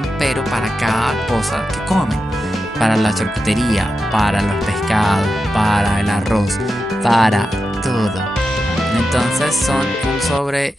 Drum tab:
CC |----------|----------|----------|----------|
RD |----------|----------|----------|----------|
HH |xxxxxxxxxx|xxxxxxxxxx|xxxxxxxxxx|xxxxxxxx--|
SD |--o-o-----|-oo-o-o---|--o-o----o|-oo-o-o---|
BD |oo----o-o-|oo----ooo-|oo----o-o-|oo----oo--|

CC |x---------|
RD |-xxxxxxxxx|
HH |----------|
SD |-oooo----o|
BD |oo----o-o-|